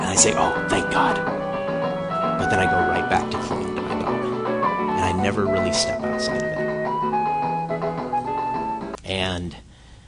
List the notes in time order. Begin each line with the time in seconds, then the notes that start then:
Already playing: F#2
0.00 pandeiro
0.15 C#2 C#3 E3 A#3 C#4 C#5, pandeiro
0.30 A#4 C#5 E5, pandeiro
0.41 F#4 A#4 B4 C#5 E5, pandeiro
0.54 F#2 E3 B3 D4 A#4 C#5 E5, pandeiro
0.70 G2 E4 G4 B4 D5, pandeiro
0.86 E3 B3 D4, pandeiro
0.97 E4 G4 B4 D5, pandeiro
1.09 G2 E4 G4 B4 D5, pandeiro
1.26 G2 E3 B3 D4 C#5, pandeiro
1.39 G4 B4 D5, pandeiro
1.51 E4 G4 B4 D5, pandeiro
1.67 E3 A#3 C#4, pandeiro
1.81 F#2 F#4 A#4 C#5 E5, pandeiro
1.96 A#4 C#5 E5, pandeiro
2.08 F#4 A#4 C#5 E5, pandeiro
2.21 E3 A#3 C#4 F#4 A#4 C#5 E5, pandeiro
2.38 C#2 C#3 F#5, pandeiro
2.52 E3 A#3 C#4 A#4 C#5 E5, pandeiro
2.64 F#4 A#4 C#5 E5, pandeiro
2.77 C#2 A3 D4 F#4 A#4 C#5 E5, pandeiro
2.94 B1 B2 D4 A4 B4 D5, pandeiro
3.09 A3 D4 F#4, pandeiro
3.20 D4 A4 B4 D5, pandeiro
3.33 B1 D4 A4 B4 D5, pandeiro
3.50 B1 F#2 A3 D4 F#4, pandeiro
3.64 A4 B4 D5, pandeiro
3.76 D4 A4 B4 D5, pandeiro
3.90 A3 D4 F#4, pandeiro
4.05 B2 A3 D4 F#4 A4 B4 D5, pandeiro
4.20 F#4 A4 B4 D5, pandeiro
4.32 D4 A4 B4 D5, pandeiro
4.45 A3 D4 F#4 A4 B4 C#5 D5, pandeiro
4.61 E2 F#2 D5 C#6, pandeiro
4.66 B5
4.76 A3 D4 F#4 A4 B4 D5, pandeiro
4.87 D2 D4 A4 B4 D5 A5, pandeiro
5.00 A4 B4 D5, pandeiro
5.18 D3 A3 B3 F#4 F#5, pandeiro
5.33 pandeiro
5.45 E5, pandeiro
5.57 A3 B3 F#4, pandeiro
5.74 A2, pandeiro
5.88 pandeiro
5.99 A3 B3 F#4 D#5, pandeiro
6.13 pandeiro
6.28 D#3 A3 B3 F#4, pandeiro
6.44 pandeiro
6.56 A3 B3 F#4, pandeiro
6.68 pandeiro
6.85 D#3 B5, pandeiro
7.01 A3 B3 F#4, pandeiro
7.12 G#5, pandeiro
7.26 B3 D4 G#4, pandeiro
7.42 E3, pandeiro
7.57 pandeiro
7.69 B3 D4 G#4 E5, pandeiro
7.82 B3 D4 G#4 E5, pandeiro
7.97 B2, pandeiro
8.12 G#5, pandeiro
8.24 B3 D4 G#4 A5, pandeiro
8.38 pandeiro
8.54 A2 G3 C#4 E4, pandeiro
8.69 pandeiro
8.81 G3 C#4 E4, pandeiro